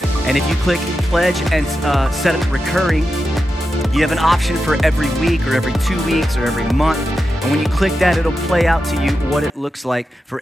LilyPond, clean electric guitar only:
\new Staff \with { instrumentName = "Clean electric guitar" } { \time 4/4 \key d \minor \tempo 4 = 126 <f a d' a'>8. <f a d' c''>2.~ <f a d' c''>16 | <f a d' a'>8. <f a d' c''>2.~ <f a d' c''>16 | <a, e a c' a'>8. <a, e a c' c''>2.~ <a, e a c' c''>16 | <g, g bes d' a'>8. <g, g bes d' bes'>2.~ <g, g bes d' bes'>16 |
<f a d' a'>8. <f a d' c''>2.~ <f a d' c''>16 | }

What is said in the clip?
And if you click pledge and uh, set up recurring, you have an option for every week or every two weeks or every month. And when you click that, it'll play out to you what it looks like for